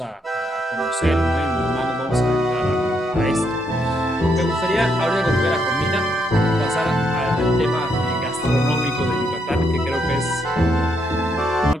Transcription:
0.24 B4 E5 G5
0.77 G4 B4 E5
1.02 E2 E3 G3 B3 G4 G5
1.56 B1 B2 E3 G3 B3 G4
2.09 B1 B2 D#3 F#3 B3 F#4 B4 D#5 F#5
2.62 F#1 F#2 D#3 F#3 B3 F#4
3.15 A1 A2 E3 A3 C4 A4 D5 A5
3.42 C5
3.67 E1 E2 E3 A3 C4 E4 A4
4.20 E2 E3 G3 B3 G4 B5
4.49 E5 A5
4.72 B1 B2 E3 G3 B3 G4
4.99 D5 G5
5.26 F#1 F#2 F#3 A3 D4 A4 C6
5.79 F#1 F#2 F#3 A3 D4 A4
6.31 A1 A2 E3 A3 C4 A4 C5 F#5 B5
6.85 E1 E2 E3 A3 C4 A4 A5
7.10 A1
7.17 G#1
7.24 A1
7.30 A#1
7.37 B1 B2 E3 F#3 B3 F#4 B4 E5 B5
7.63 D5
7.90 F#1 F#2 E3 F#3 B3 E4 F#4 B4
8.43 B1 B2 D#3 F#3 B3 F#4 D#6
8.96 F#1 F#2 D#3 F#3 B3 F#4 B5
9.50 E2 E3 G3 B3 F#4 B5
9.78 E5
9.92 B4 G5
10.02 B1 B2 E3 G3 B3 F#4
10.44 A4 C5 F#5
10.56 E2 E3 A3 C4 A4 A5
10.97 A4 C5 E5
11.10 E2 E3 A3 C4 A4
11.37 F#4 A4 D5
11.63 D2 D3 F#3 A3 D4 A4 C6

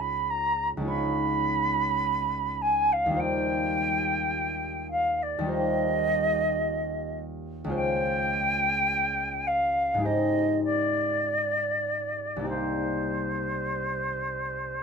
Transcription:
Already playing: C#2 G#3 D#4 F4 C#5
0.00 B5
0.30 A#5
0.77 C#2 G#3
0.82 D#4 F4
0.87 C#5 B5
2.62 G#5
2.92 F5
3.06 D#2 G3
3.12 D#4 F4
3.16 C5 G5
4.91 F5
5.22 D5
5.39 D#2 G3
5.43 D#4 F4
5.49 C5 D#5
7.64 C#2 G#3
7.69 F4 C5
7.75 G5
9.47 F5
9.94 G#2 G#3
10.00 D#4 G4
10.05 C5 D#5
10.64 D5
12.36 C2 A#3
12.41 D#4 G4
12.47 C5 D5

